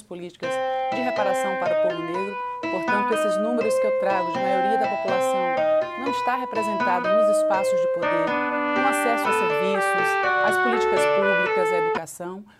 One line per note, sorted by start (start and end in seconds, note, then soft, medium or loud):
0.43 0.90 C4 medium
0.92 1.16 E4 medium
1.16 1.64 C4 medium
1.66 1.89 D#4 medium
1.90 2.14 F4 medium
2.14 2.62 B4 medium
2.63 2.87 E4 medium
2.88 3.12 B3 medium
3.12 3.60 D#4 medium
3.61 4.09 C5 medium
4.10 4.34 E4 medium
4.35 4.82 C4 medium
4.84 5.08 E4 medium
5.08 5.56 C4 medium
5.57 5.81 D#4 medium
5.81 6.05 F4 medium
6.06 6.54 B4 medium
6.55 6.79 E4 medium
6.80 7.04 B3 medium
7.04 7.52 D#4 medium
7.54 8.01 C5 medium
8.02 8.26 D4 medium
8.02 8.29 D#4 medium
8.27 8.75 B3 medium
8.27 8.51 D4 medium
8.51 9.21 D4 medium
8.76 9.23 G4 medium
9.25 9.49 B3 medium
9.25 9.76 A4 medium
9.50 9.97 D4 medium
9.75 10.25 G4 medium
9.98 10.22 A4 medium
10.23 10.74 F#4 medium
10.23 10.47 D5 medium
10.48 10.95 F#4 medium
10.73 11.21 A4 medium
10.96 11.44 D4 medium
11.22 11.48 B4 medium
11.46 11.93 A4 medium
11.46 11.94 A4 loud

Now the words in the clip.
as políticas de reparação para o povo negro. Portanto, esses números que eu trago de maioria da população não está representado nos espaços de poder, no acesso a serviços, às políticas públicas, à educação.